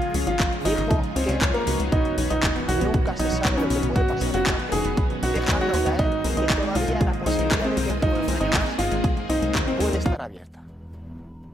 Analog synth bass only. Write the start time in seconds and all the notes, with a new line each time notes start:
0.14 C#2
0.27 G#1
0.40 G#1
0.65 G#1
0.78 G#1
0.91 C#2
1.16 C#2
1.29 C#2
1.41 C#2
1.67 C#2
1.80 C#2
1.92 B1
2.18 B1
2.30 B1
2.43 F#1
2.69 B1
2.81 B1
2.94 B1
3.19 B1
3.32 B1
3.45 B1
3.70 B1
3.83 B1
3.96 B1
4.21 B1
4.34 F#1
4.46 F#1
4.72 F#1
4.85 F#1
4.97 B1
5.23 B1
5.36 B1
5.48 D#2
5.74 D#2
5.86 D#2
5.99 C2
6.24 C2
6.37 C2
6.50 G#1
6.75 C2
6.88 C2
7.01 C2
7.26 C2
7.39 C2
7.52 C2
7.77 C2
7.90 C2
8.02 C2
8.28 C2
8.41 G#1
8.53 G#1
8.79 G#1
8.91 G#1
9.04 C2
9.29 C2
9.42 C2
9.55 D#2
9.80 D#2
9.93 D#2
10.06 A#1